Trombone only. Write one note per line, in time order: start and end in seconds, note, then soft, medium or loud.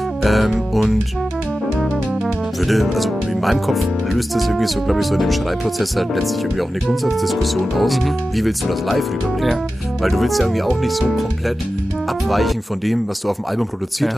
0.00 0.13 F#4 loud
0.11 0.26 C#4 medium
0.24 0.43 A3 medium
0.42 0.71 F#3 medium
1.14 1.30 F#4 loud
1.31 1.45 E4 medium
1.44 1.60 D4 medium
1.61 1.74 C#4 loud
1.73 1.89 D#4 loud
1.90 2.04 D4 loud
2.02 2.20 C4 medium
2.21 2.36 A#3 loud
2.34 2.51 A3 medium
2.52 2.65 C3 medium
2.64 2.82 D#3 medium
2.80 2.95 G3 medium
2.93 3.12 A3 loud
3.10 3.25 G3 medium
3.24 3.41 F#3 medium
3.41 3.69 G3 loud
4.30 4.74 F4 loud
4.73 4.91 C#4 medium
4.89 5.04 D#4 loud
5.02 5.50 D4 medium
5.49 5.79 F4 medium
5.93 6.11 F4 medium
6.10 6.52 D4 medium
6.83 6.99 B4 loud
7.01 7.39 A4 loud
7.73 7.91 G#4 loud
7.90 8.31 F#4 loud
9.22 9.38 F#4 medium
9.39 9.53 D#4 loud
9.52 9.68 E4 medium
9.69 9.82 G3 medium
9.81 9.98 B3 medium
9.99 10.13 E4 medium
10.12 10.28 F#4 medium
10.29 10.43 G#4 loud
10.42 10.54 F#4 medium
10.52 10.63 E4 medium
10.62 10.73 G#4 medium
10.72 11.31 A4 loud
11.91 12.09 D#4 medium
12.08 12.23 F4 loud
12.21 12.37 G4 medium
12.38 12.52 A#4 loud